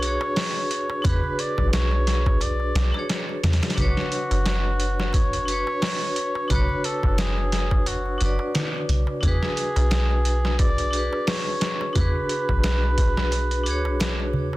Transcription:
Already playing: 808-style bass B1, vibraphone F#4 G#4 B4, muted trumpet C#5
0.00 vibraphone D4 F#4, closed hi-hat
0.05 vibraphone G#4 C#5
0.21 darbuka tek
0.36 snare, open hi-hat, darbuka tek
0.56 darbuka tek
0.71 closed hi-hat
0.90 darbuka tek
1.02 808-style bass E2, vibraphone D4 F#4, muted trumpet B4, kick, closed hi-hat, darbuka tek, darbuka dum
1.07 vibraphone G#4 B4
1.24 darbuka tek
1.39 muted trumpet D5, closed hi-hat
1.58 808-style bass B1, kick, darbuka tek
1.73 muted trumpet C#5, snare, closed hi-hat, darbuka tek
1.91 darbuka tek
2.07 snare, closed hi-hat
2.26 kick, darbuka tek
2.41 muted trumpet D5, closed hi-hat, darbuka tek
2.60 darbuka tek
2.75 808-style bass B1, snare, closed hi-hat
2.92 vibraphone D4 F#4, darbuka tek
2.97 vibraphone G#4 C#5
3.09 snare, closed hi-hat, darbuka tek
3.29 darbuka tek
3.43 808-style bass E2, snare, closed hi-hat, darbuka dum
3.53 snare, closed hi-hat
3.63 snare, closed hi-hat, darbuka tek
3.70 snare, closed hi-hat
3.75 808-style bass B1, vibraphone D4 F#4, muted trumpet F#4, kick, closed hi-hat, darbuka tek, darbuka dum
3.79 vibraphone B4 C#5
3.97 snare, darbuka tek
4.12 closed hi-hat
4.31 808-style bass F#1, closed hi-hat, darbuka tek
4.46 snare, closed hi-hat, darbuka tek
4.65 darbuka tek
4.80 closed hi-hat
5.00 snare, darbuka tek
5.13 muted trumpet C#5, kick, closed hi-hat, darbuka tek
5.33 closed hi-hat, darbuka tek
5.45 vibraphone D4 F#4, closed hi-hat
5.50 vibraphone B4 C#5
5.67 darbuka tek
5.82 snare, open hi-hat, darbuka tek
6.01 darbuka tek
6.16 closed hi-hat
6.35 darbuka tek
6.48 808-style bass B1, vibraphone D4 F#4, muted trumpet B4, kick, closed hi-hat, darbuka tek, darbuka dum
6.52 vibraphone B4 C#5
6.69 darbuka tek
6.84 muted trumpet A4, closed hi-hat
7.03 808-style bass F#1, kick, darbuka tek
7.18 muted trumpet G#4, snare, closed hi-hat, darbuka tek
7.38 darbuka tek
7.52 snare, closed hi-hat
7.71 kick, darbuka tek
7.86 muted trumpet F#4, closed hi-hat, darbuka tek
8.06 darbuka tek
8.18 808-style bass F#1, vibraphone D4 F#4, closed hi-hat
8.23 vibraphone B4 D5
8.39 darbuka tek
8.54 snare, closed hi-hat, darbuka tek
8.74 darbuka tek
8.89 808-style bass B1, closed hi-hat, darbuka dum
9.07 darbuka tek
9.20 808-style bass E2, vibraphone D4 F#4, muted trumpet G#4, kick, closed hi-hat, darbuka tek, darbuka dum
9.25 vibraphone G#4 B4
9.41 snare, darbuka tek
9.57 closed hi-hat
9.76 808-style bass B1, closed hi-hat, darbuka tek
9.90 snare, closed hi-hat, darbuka tek
10.11 darbuka tek
10.25 closed hi-hat
10.45 snare, darbuka tek
10.59 muted trumpet D5, kick, closed hi-hat, darbuka tek
10.78 closed hi-hat, darbuka tek
10.91 vibraphone D4 F#4, closed hi-hat
10.95 vibraphone G#4 B4
11.13 darbuka tek
11.27 muted trumpet C#5, snare, open hi-hat, darbuka tek
11.47 darbuka tek
11.61 snare, closed hi-hat
11.81 darbuka tek
11.93 808-style bass E2, vibraphone D4 F#4, muted trumpet B4, kick, closed hi-hat, darbuka tek, darbuka dum
11.98 vibraphone G#4 B4
12.15 darbuka tek
12.29 closed hi-hat
12.49 808-style bass B1, kick, darbuka tek
12.64 snare, closed hi-hat, darbuka tek
12.83 darbuka tek
12.98 kick, closed hi-hat
13.17 snare, darbuka tek
13.32 closed hi-hat, darbuka tek
13.51 closed hi-hat, darbuka tek
13.63 808-style bass D2, vibraphone D4 F#4, closed hi-hat
13.68 vibraphone G#4 C#5
13.85 808-style bass B1, darbuka tek
14.00 snare, closed hi-hat, darbuka tek
14.20 darbuka tek
14.33 808-style bass E2, darbuka dum
14.53 darbuka tek

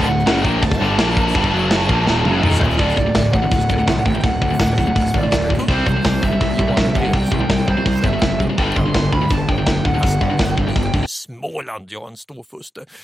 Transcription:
0.05 picked electric bass D1, distorted electric guitar D2 A2, lead electric guitar F#5
0.26 picked electric bass F#1, distorted electric guitar F#2 C#3 F#3, snare, crash
0.42 picked electric bass A#1, distorted electric guitar A#2 F3 A#3, lead electric guitar G5, kick
0.61 picked electric bass D1, distorted electric guitar D2 A2, lead electric guitar A5, kick, crash
0.71 kick
0.80 picked electric bass G1, distorted electric guitar G2 D3 G3
0.98 picked electric bass A#1, distorted electric guitar A#2 F3 A#3, snare, crash
1.17 kick
1.35 picked electric bass G1, distorted electric guitar G2 D3 G3, kick, crash
1.44 kick
1.53 picked electric bass F#1, distorted electric guitar F#2 C#3 F#3
1.71 snare, crash
1.89 picked electric bass A#1, distorted electric guitar A#2 F3 A#3, kick
2.07 picked electric bass D#1, distorted electric guitar D#2 A#2 D#3, snare
2.25 picked electric bass F#1, distorted electric guitar F#2 C#3 F#3, high tom
2.43 picked electric bass D#1, distorted electric guitar D#2 A#2 D#3, mid tom
2.61 floor tom
2.79 picked electric bass D1, distorted electric guitar D2 A2 D3, lead electric guitar D5, kick, open hi-hat
2.97 picked electric bass D1, distorted electric guitar D2 A2, lead electric guitar D5, kick
3.06 distorted electric guitar D2 A2
3.15 picked electric bass D1, distorted electric guitar D2 A2, kick, snare, open hi-hat
3.32 picked electric bass A1, distorted electric guitar D2 A2, lead electric guitar F#5, kick
3.43 distorted electric guitar D2 A2
3.51 picked electric bass D1, distorted electric guitar D2 A2, kick, open hi-hat
3.69 picked electric bass D1, distorted electric guitar D2 A2, kick
3.78 distorted electric guitar D2 A2
3.87 picked electric bass C2, distorted electric guitar D2 A2, kick, snare, open hi-hat
4.05 picked electric bass A1, distorted electric guitar D2 A2, lead electric guitar G5, kick
4.15 distorted electric guitar D2 A2
4.24 picked electric bass D1, distorted electric guitar D2 A2, lead electric guitar F#5, kick, open hi-hat
4.42 picked electric bass D2, distorted electric guitar D2 A2, kick
4.51 distorted electric guitar D2 A2
4.60 picked electric bass D1, distorted electric guitar D2 A2, kick, snare, open hi-hat
4.78 picked electric bass D1, distorted electric guitar D2 A2, lead electric guitar F#5, kick
4.87 distorted electric guitar D2 A2
4.95 picked electric bass D1, distorted electric guitar D2 A2, kick, open hi-hat
5.14 picked electric bass A1, distorted electric guitar D2 A2, lead electric guitar D5, kick
5.23 distorted electric guitar D2 A2
5.32 picked electric bass D1, distorted electric guitar D2 A2, kick, snare, open hi-hat
5.50 distorted electric guitar D2 A2, kick
5.59 distorted electric guitar D2 A2
5.68 picked electric bass C2, distorted electric guitar C3 G3 C4, lead electric guitar C5, kick, open hi-hat
5.87 picked electric bass C2, distorted electric guitar C3 G3, lead electric guitar C5, kick
5.96 distorted electric guitar C3 G3
6.05 picked electric bass C2, distorted electric guitar C3 G3, kick, snare, open hi-hat
6.23 picked electric bass G1, distorted electric guitar C3 G3, lead electric guitar E5, kick
6.33 distorted electric guitar C3 G3
6.41 picked electric bass C2, distorted electric guitar C3 G3, kick, open hi-hat
6.59 picked electric bass C2, distorted electric guitar C3 G3, kick
6.68 distorted electric guitar C3 G3
6.77 picked electric bass A#1, distorted electric guitar C3 G3, kick, snare, open hi-hat
6.95 picked electric bass G1, distorted electric guitar C3 G3, lead electric guitar F#5, kick
7.05 distorted electric guitar C3 G3
7.13 picked electric bass C2, distorted electric guitar C3 G3, lead electric guitar G5, kick, open hi-hat
7.32 picked electric bass C2, distorted electric guitar C3 G3, kick
7.40 distorted electric guitar C3 G3
7.49 picked electric bass C2, distorted electric guitar C3 G3, kick, snare, open hi-hat
7.68 picked electric bass C2, distorted electric guitar C3 G3, lead electric guitar C5, kick
7.77 distorted electric guitar C3 G3
7.86 picked electric bass C2, distorted electric guitar C3 G3, kick, open hi-hat
8.03 picked electric bass G1, distorted electric guitar C3 G3, lead electric guitar E5, kick
8.13 distorted electric guitar C3 G3
8.22 picked electric bass F#1, distorted electric guitar C3 G3, kick, snare, open hi-hat
8.40 distorted electric guitar C3 G3, kick
8.49 distorted electric guitar C3 G3
8.58 picked electric bass G1, distorted electric guitar G2 D3 G3, lead electric guitar G5, kick, open hi-hat
8.76 picked electric bass G1, distorted electric guitar G2 D3, lead electric guitar C6, kick
8.86 distorted electric guitar G2 D3
8.94 picked electric bass G1, distorted electric guitar G2 D3, kick, snare, open hi-hat
9.13 picked electric bass D2, distorted electric guitar G2 D3, lead electric guitar B5, kick
9.22 distorted electric guitar G2 D3
9.30 picked electric bass G1, distorted electric guitar G2 D3, lead electric guitar A5, kick, open hi-hat
9.49 picked electric bass G1, distorted electric guitar G2 D3, lead electric guitar G5, kick
9.58 distorted electric guitar G2 D3
9.66 picked electric bass F#1, distorted electric guitar G2 D3, kick, snare, open hi-hat
9.85 picked electric bass D1, distorted electric guitar G2 D3, lead electric guitar F#5, kick
9.94 distorted electric guitar G2 D3
10.03 picked electric bass G1, distorted electric guitar G2 D3, kick, open hi-hat
10.21 picked electric bass G2, distorted electric guitar G2 D3, lead electric guitar F#5, kick
10.30 distorted electric guitar G2 D3
10.39 picked electric bass G1, distorted electric guitar G2 D3, lead electric guitar G5, kick, snare, open hi-hat
10.57 picked electric bass G1, distorted electric guitar G2 D3, kick
10.67 distorted electric guitar G2 D3
10.76 picked electric bass G1, distorted electric guitar G2 D3, kick, open hi-hat
10.94 picked electric bass D1, distorted electric guitar G2 D3, kick
11.03 distorted electric guitar G2 D3

